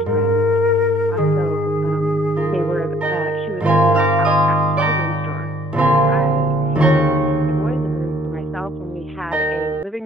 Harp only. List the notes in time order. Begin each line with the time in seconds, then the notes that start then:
Already playing: F#2 E3 F#4 G#4
0.06 G#2
1.18 D#3
2.36 F4 A#4
3.01 A#4 D#5 G5 A#5
3.60 G#2 D#3 C4 F4
3.65 A#4 C5 F5 G#5 C6
3.95 F5 A#5 F6
3.99 D6
4.25 D#5 G#5 C6 D#6
4.77 D5 G5 D6
4.82 A#5
5.73 A#1 D3 C4 F4
5.78 A#4 C5 F5 G#5 C6
6.75 D#2 D#3 A#3 F4
6.80 G#4 C#5 G5 A#5 C#6
9.31 A#4 D#5 G5 A#5